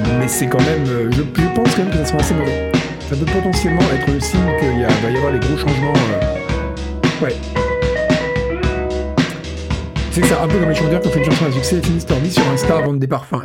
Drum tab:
HH |x-x-x-x-x-x-x-x-|x-x-x-xxx-x-x-x-|x-x-x-x-x-x-x-o-|x-x-x-xxx-xxx-x-|
SD |----o-------o---|----o-------o---|----o-----o-o---|----o-----o-o---|
BD |o-------o-o---o-|o-------o-o---o-|o-------o-o---o-|o-------o-o---o-|

HH |x-x-x-xxx-xxx-x-|x-x-x-xxx-xxx-x-|
SD |----o-----o-o---|----o-----o-o---|
BD |o-------o-o---o-|--------o-o---o-|